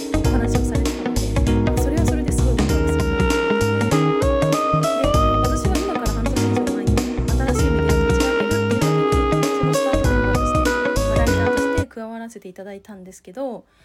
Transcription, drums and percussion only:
0.14 closed hi-hat soft
0.24 kick loud
0.24 closed hi-hat medium
0.24 tambourine medium
0.55 kick loud
0.55 closed hi-hat medium
0.55 tambourine medium
0.75 kick loud
0.75 closed hi-hat medium
0.85 snare loud
0.85 closed hi-hat medium
0.85 tambourine medium
1.16 open hi-hat medium
1.16 tambourine medium
1.36 kick medium
1.36 closed hi-hat medium
1.47 kick medium
1.47 closed hi-hat medium
1.67 kick medium
1.77 kick medium
1.77 closed hi-hat medium
1.97 kick medium
1.97 closed hi-hat medium
2.08 kick medium
2.08 closed hi-hat medium
2.28 kick medium
2.38 kick loud
2.38 open hi-hat medium
2.59 snare loud
2.59 closed hi-hat soft
2.69 kick loud
2.69 closed hi-hat medium
2.69 tambourine medium
3.00 kick loud
3.00 closed hi-hat medium
3.00 tambourine medium
3.20 kick medium
3.20 closed hi-hat medium
3.30 snare loud
3.30 closed hi-hat medium
3.30 tambourine medium
3.61 closed hi-hat medium
3.61 tambourine medium
3.81 closed hi-hat medium
3.91 snare medium
3.91 closed hi-hat medium
3.91 tambourine medium
4.22 kick medium
4.22 closed hi-hat medium
4.42 closed hi-hat medium
4.53 snare loud
4.53 closed hi-hat medium
4.53 tambourine medium
4.83 open hi-hat medium
4.83 tambourine medium
5.04 closed hi-hat soft
5.14 kick loud
5.14 closed hi-hat medium
5.14 tambourine medium
5.44 kick medium
5.44 closed hi-hat medium
5.44 tambourine medium
5.65 kick loud
5.65 closed hi-hat medium
5.75 snare loud
5.75 closed hi-hat medium
5.75 tambourine medium
6.06 closed hi-hat medium
6.06 tambourine medium
6.26 closed hi-hat medium
6.36 snare medium
6.36 closed hi-hat medium
6.36 tambourine medium
6.67 closed hi-hat medium
6.87 kick medium
6.87 closed hi-hat medium
6.98 snare loud
6.98 closed hi-hat medium
6.98 tambourine medium
7.28 kick loud
7.28 open hi-hat medium
7.28 tambourine medium
7.49 closed hi-hat soft
7.59 kick loud
7.59 closed hi-hat medium
7.59 tambourine medium
7.89 kick medium
7.89 closed hi-hat medium
7.89 tambourine medium
8.10 kick loud
8.10 closed hi-hat medium
8.20 snare loud
8.20 closed hi-hat medium
8.20 tambourine medium
8.51 closed hi-hat medium
8.51 tambourine medium
8.71 closed hi-hat medium
8.82 snare medium
8.82 closed hi-hat medium
8.82 tambourine medium
9.12 kick medium
9.12 closed hi-hat medium
9.33 closed hi-hat medium
9.43 snare loud
9.43 closed hi-hat medium
9.43 tambourine medium
9.73 open hi-hat medium
9.73 tambourine medium
9.94 closed hi-hat soft
10.04 kick medium
10.04 closed hi-hat medium
10.04 tambourine medium
10.35 kick medium
10.35 closed hi-hat medium
10.35 tambourine medium
10.55 kick medium
10.55 closed hi-hat medium
10.65 snare loud
10.65 closed hi-hat medium
10.65 tambourine medium
10.96 open hi-hat medium
10.96 tambourine medium
11.16 kick medium
11.16 closed hi-hat medium
11.27 snare medium
11.27 closed hi-hat medium
11.27 tambourine medium
11.57 closed hi-hat medium
11.78 closed hi-hat medium

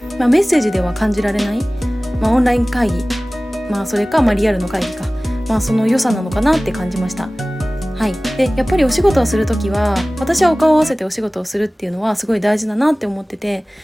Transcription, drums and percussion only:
0.10 closed hi-hat medium
0.32 closed hi-hat medium
0.53 closed hi-hat medium
0.75 closed hi-hat medium
0.96 closed hi-hat medium
1.17 closed hi-hat medium
1.28 closed hi-hat medium
1.39 snare loud
1.39 closed hi-hat medium
1.60 closed hi-hat medium
1.82 closed hi-hat medium
2.03 closed hi-hat medium
2.25 closed hi-hat medium
2.46 closed hi-hat medium
2.67 closed hi-hat medium
2.89 closed hi-hat medium
2.89 open hi-hat medium
3.00 closed hi-hat medium
3.10 snare loud
3.10 closed hi-hat medium
3.32 closed hi-hat medium
3.53 closed hi-hat medium
3.75 closed hi-hat medium
3.96 closed hi-hat medium
4.17 closed hi-hat medium
4.28 cross-stick loud
4.39 closed hi-hat medium
4.60 closed hi-hat soft
4.60 open hi-hat medium
4.67 closed hi-hat medium
4.74 closed hi-hat medium
4.82 snare loud
4.82 closed hi-hat medium
4.87 closed hi-hat medium
4.92 closed hi-hat medium
4.98 closed hi-hat medium
5.03 closed hi-hat medium
5.25 closed hi-hat medium
5.46 open hi-hat medium
5.67 closed hi-hat medium
5.89 closed hi-hat medium
6.10 closed hi-hat medium
6.32 closed hi-hat medium
6.32 open hi-hat medium
6.42 closed hi-hat medium
6.53 snare loud
6.53 closed hi-hat medium
6.74 closed hi-hat medium
6.96 closed hi-hat medium
7.18 closed hi-hat medium
7.39 closed hi-hat medium
7.60 closed hi-hat medium
7.82 closed hi-hat medium
8.03 closed hi-hat medium
8.14 closed hi-hat medium
8.25 snare loud
8.25 closed hi-hat medium
8.46 closed hi-hat medium
8.67 closed hi-hat medium
8.89 closed hi-hat medium
9.10 closed hi-hat medium
9.32 closed hi-hat medium
9.53 closed hi-hat medium
9.74 closed hi-hat medium
9.74 open hi-hat medium
9.85 closed hi-hat medium
9.96 snare loud
9.96 closed hi-hat medium
10.17 closed hi-hat medium
10.39 closed hi-hat medium
10.61 closed hi-hat medium
10.82 closed hi-hat medium

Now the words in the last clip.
まあ、メッセージでは感じられない、まあ、オンライン会議、まあ、それか、まあ、リアルの会議か、まあ、その良さなのかなって感じました。はい、でやっぱりお仕事をする時は私はお顔を合わせてお仕事をするっていうのはすごい大事だなって思ってて